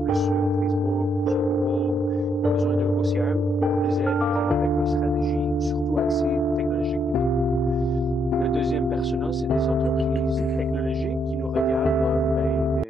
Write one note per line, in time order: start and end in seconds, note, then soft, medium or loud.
0.00 0.08 D4 medium
0.00 0.11 F4 medium
0.00 0.09 A4 medium
0.00 0.11 F5 medium
0.08 2.40 G2 medium
0.08 0.89 D4 medium
0.08 0.89 A4 medium
0.08 0.90 A#4 medium
0.08 0.90 G5 medium
1.26 2.07 D4 medium
1.26 2.07 A4 medium
1.26 2.07 A#4 medium
1.26 2.07 C5 medium
2.44 4.46 G2 medium
2.44 3.25 D4 medium
2.44 3.25 A4 medium
2.44 3.25 A#4 medium
2.44 3.25 D5 medium
3.62 4.42 D4 medium
3.62 4.43 A4 medium
3.62 4.43 A#4 medium
3.62 3.92 G5 medium
4.06 4.21 A5 medium
4.06 4.20 F6 medium
4.21 4.35 F5 medium
4.21 4.35 D6 medium
4.36 4.64 D5 soft
4.36 4.64 A#5 medium
4.50 6.82 D2 medium
4.50 6.82 D3 medium
4.50 5.44 D4 medium
4.50 5.44 F4 medium
4.50 5.45 A4 medium
4.50 5.45 F5 medium
5.97 6.78 D4 medium
5.97 6.78 F4 medium
5.97 6.78 A4 medium
5.97 6.78 E5 medium
7.14 9.46 C2 medium
7.14 9.46 C3 medium
7.14 7.95 C4 medium
7.14 7.95 F4 medium
7.14 7.96 G4 medium
7.14 7.96 F5 medium
8.32 9.13 C4 medium
8.32 9.13 F4 medium
8.32 9.13 G4 medium
8.32 9.13 F5 medium
9.50 11.82 D2 medium
9.50 11.82 D3 medium
9.50 10.31 C4 medium
9.50 10.31 G4 medium
9.50 10.31 A4 medium
9.50 10.31 E5 medium
11.56 11.76 C4 medium
11.56 11.76 G4 medium
11.56 11.76 A4 medium
11.56 11.77 E5 medium
11.85 12.84 D2 medium
11.85 12.84 D3 medium
11.85 12.66 C4 medium
11.85 12.66 G4 medium
11.85 12.66 A4 medium
11.85 12.66 E5 medium